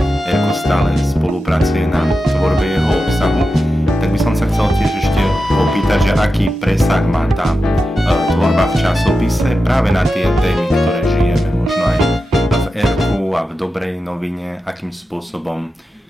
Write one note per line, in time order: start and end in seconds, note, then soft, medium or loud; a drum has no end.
0.00 0.15 C#2 medium
0.00 0.17 D#3 medium
0.00 0.17 G#3 medium
0.00 0.17 C#4 medium
0.00 0.18 F#4 medium
0.00 0.25 F#4 medium
0.00 0.98 F5 medium
0.00 open hi-hat medium
0.32 0.49 G#2 medium
0.32 0.54 D#3 medium
0.32 0.55 G#3 medium
0.32 0.55 C#4 medium
0.32 0.55 D#4 medium
0.32 closed hi-hat medium
0.50 0.76 F4 medium
0.50 snare soft
0.64 1.10 C#2 medium
0.64 1.28 D#3 medium
0.64 1.28 G#3 medium
0.64 1.28 C#4 medium
0.64 1.28 F#4 medium
0.64 closed hi-hat medium
0.81 1.07 F4 medium
0.81 kick medium
0.96 snare medium
0.96 closed hi-hat medium
1.16 1.28 D#2 medium
1.29 1.55 D#4 medium
1.29 muted fingered electric bass stroke soft
1.29 open hi-hat medium
1.48 1.90 D#2 medium
1.60 2.15 D#3 medium
1.60 2.15 G#3 medium
1.60 1.86 C#4 medium
1.60 2.16 C#4 medium
1.60 2.16 F#4 loud
1.60 kick loud
1.60 closed hi-hat medium
1.93 2.10 D#2 medium
1.93 2.60 D#5 medium
1.93 closed hi-hat medium
2.11 2.23 G#4 medium
2.11 kick medium
2.25 2.56 C#2 medium
2.25 2.51 F4 medium
2.25 snare loud
2.25 closed hi-hat medium
2.43 2.75 D#3 medium
2.43 2.76 G#3 medium
2.43 2.76 C#4 medium
2.43 2.76 G#4 medium
2.58 2.84 F#4 medium
2.58 3.56 F#5 medium
2.58 kick medium
2.58 closed hi-hat medium
2.77 2.90 D#2 medium
2.77 snare soft
2.90 3.13 D#3 medium
2.90 3.13 G#3 medium
2.90 3.13 C#4 medium
2.90 3.14 G#4 medium
2.90 kick medium
2.90 closed hi-hat medium
3.07 3.37 A#1 medium
3.07 3.35 F3 medium
3.22 3.86 D#3 medium
3.22 3.87 G#3 medium
3.22 3.87 C#4 medium
3.22 3.87 F#4 medium
3.22 closed hi-hat medium
3.41 3.67 F4 medium
3.41 muted fingered electric bass stroke soft
3.41 kick medium
3.54 3.84 D#2 medium
3.54 snare medium
3.54 closed hi-hat medium
3.86 4.18 A1 medium
3.86 4.79 E3 medium
3.86 4.80 A3 medium
3.86 4.14 D4 medium
3.86 4.80 D4 medium
3.86 4.80 G4 medium
3.86 kick loud
3.86 open hi-hat medium
4.20 4.66 A1 loud
4.20 4.46 D4 medium
4.20 closed hi-hat medium
4.52 5.14 G5 medium
4.52 closed hi-hat medium
4.70 4.84 G1 medium
4.70 4.82 G4 medium
4.70 kick medium
4.85 5.11 E4 medium
4.85 snare loud
4.85 closed hi-hat medium
5.03 5.33 G1 medium
5.03 5.35 E3 medium
5.03 5.36 A3 medium
5.03 5.36 D4 medium
5.03 5.37 E4 medium
5.17 5.43 F#4 medium
5.17 6.12 B5 medium
5.17 kick medium
5.17 open hi-hat medium
5.50 5.67 D2 medium
5.50 5.73 E3 medium
5.50 5.73 A3 medium
5.50 5.74 D4 medium
5.50 5.74 G4 medium
5.50 closed hi-hat medium
5.68 5.94 E4 medium
5.83 6.29 G1 medium
5.83 6.47 E3 medium
5.83 6.47 A3 medium
5.83 6.48 D4 medium
5.83 6.48 G4 medium
5.83 closed hi-hat medium
6.01 6.27 E4 medium
6.01 kick medium
6.15 snare loud
6.15 closed hi-hat medium
6.34 6.47 A1 medium
6.47 6.73 D4 medium
6.47 muted fingered electric bass stroke soft
6.47 open hi-hat medium
6.66 7.09 A1 medium
6.80 7.34 E3 medium
6.80 7.35 A3 medium
6.80 7.07 C4 medium
6.80 7.35 D4 medium
6.80 7.35 G4 medium
6.80 kick loud
6.80 closed hi-hat medium
7.13 7.29 A1 loud
7.13 closed hi-hat medium
7.31 7.43 G4 medium
7.31 kick medium
7.45 7.75 G1 medium
7.45 7.71 E4 medium
7.45 snare loud
7.45 closed hi-hat medium
7.63 7.95 E3 medium
7.63 7.95 A3 medium
7.63 7.96 D4 medium
7.63 7.96 G4 medium
7.78 8.04 F#4 medium
7.78 kick medium
7.78 closed hi-hat medium
7.96 8.10 A1 medium
7.96 8.12 F#5 medium
7.96 snare soft
8.10 8.33 E3 medium
8.10 8.33 A3 medium
8.10 8.33 D4 medium
8.10 8.34 G4 medium
8.10 8.32 G5 medium
8.10 kick medium
8.10 closed hi-hat medium
8.28 8.58 E2 medium
8.28 8.54 E4 medium
8.28 8.43 B4 medium
8.28 snare soft
8.42 9.06 E3 medium
8.42 9.06 A3 medium
8.42 9.07 D4 medium
8.42 9.07 E4 medium
8.42 8.63 E5 medium
8.42 closed hi-hat medium
8.60 8.86 E4 medium
8.60 8.77 G5 medium
8.60 muted fingered electric bass stroke soft
8.60 kick medium
8.75 9.05 A1 medium
8.75 8.94 F#5 medium
8.75 snare loud
8.75 closed hi-hat medium
8.95 9.03 A5 medium
9.08 9.37 A#1 medium
9.08 10.00 F3 medium
9.08 10.00 A#3 medium
9.08 9.34 D#4 medium
9.08 10.00 D#4 medium
9.08 10.01 G#4 medium
9.08 kick loud
9.08 open hi-hat medium
9.40 9.86 A#1 loud
9.40 9.66 C#4 medium
9.40 closed hi-hat medium
9.73 snare soft
9.73 closed hi-hat medium
9.90 10.04 G#1 medium
9.90 10.02 G#4 medium
9.90 kick medium
10.05 10.31 F4 medium
10.05 10.27 C#5 medium
10.05 snare loud
10.05 closed hi-hat medium
10.23 10.53 G#1 medium
10.23 10.55 F3 medium
10.23 10.55 A#3 medium
10.23 10.56 D#4 medium
10.23 10.41 F4 medium
10.23 10.56 G#4 medium
10.38 10.63 F#4 medium
10.38 10.59 G#4 medium
10.38 kick medium
10.38 open hi-hat medium
10.57 10.71 C5 medium
10.70 10.87 D#2 medium
10.70 10.93 F3 medium
10.70 10.94 A#3 medium
10.70 10.93 D#4 medium
10.70 10.94 F4 loud
10.70 closed hi-hat medium
10.74 10.93 C#5 medium
10.87 11.14 F4 medium
11.02 11.48 G#1 medium
11.02 11.66 F3 medium
11.02 11.67 A#3 medium
11.02 11.67 D#4 medium
11.02 11.67 F4 medium
11.02 closed hi-hat medium
11.20 11.46 F4 medium
11.20 kick medium
11.36 snare loud
11.36 closed hi-hat medium
11.53 11.66 A#1 medium
11.66 11.93 D#4 medium
11.66 11.99 D#5 loud
11.66 muted fingered electric bass stroke soft
11.66 open hi-hat medium
11.86 11.99 A#1 medium
11.99 12.14 A#1 loud
11.99 12.12 G#3 loud
11.99 12.12 A#3 medium
11.99 12.12 C#4 loud
11.99 12.11 F4 medium
11.99 12.12 G#4 medium
11.99 12.12 A#4 medium
11.99 12.12 F5 loud
11.99 kick loud
11.99 snare medium
12.32 12.46 A#1 loud
12.32 12.45 G#3 loud
12.32 12.46 A#3 medium
12.32 12.45 C#4 medium
12.32 12.44 F4 medium
12.32 12.44 G#4 medium
12.32 12.45 A#4 medium
12.32 12.45 F5 medium
12.32 kick medium
12.32 snare medium
12.51 12.62 A#1 medium
12.51 12.60 G#3 medium
12.51 12.60 A#3 medium
12.51 12.60 C#4 medium
12.51 12.61 F4 loud
12.51 12.61 G#4 medium
12.51 12.61 A#4 loud
12.51 12.61 F5 medium
12.51 kick loud
12.51 snare medium
12.83 12.94 A#1 medium
12.83 12.93 G#3 medium
12.83 12.93 A#3 medium
12.83 12.93 C#4 medium
12.83 12.93 F4 loud
12.83 12.93 G#4 medium
12.83 12.93 A#4 loud
12.83 12.94 F5 medium
12.83 kick loud
12.83 snare medium
12.97 13.11 A#1 medium
12.97 13.10 G#3 medium
12.97 13.09 A#3 medium
12.97 13.10 C#4 medium
12.97 13.09 F4 loud
12.97 13.09 G#4 medium
12.97 13.09 A#4 loud
12.97 13.11 F5 medium
12.97 kick loud
12.97 snare medium